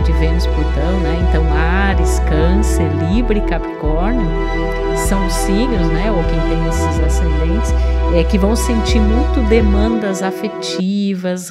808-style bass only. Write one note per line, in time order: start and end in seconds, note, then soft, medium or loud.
0.01 1.17 B1 loud
1.21 1.90 B1 loud
1.93 2.39 B1 loud
2.41 2.79 B1 loud
2.77 3.11 F#2 loud
3.13 3.59 E1 loud
3.85 5.01 E1 loud
5.05 5.74 E1 loud
5.77 6.23 E1 loud
6.25 6.74 E1 loud
6.73 6.96 E2 loud
6.97 7.66 B1 loud
7.69 8.85 B1 loud
8.89 9.58 B1 loud
9.61 9.84 B1 loud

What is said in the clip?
de Vênus-Plutão, né? Então, Ares, Câncer, Libra e Capricórnio são signos, né, ou quem tem esses ascendentes, é, que vão sentir muito demandas afetivas,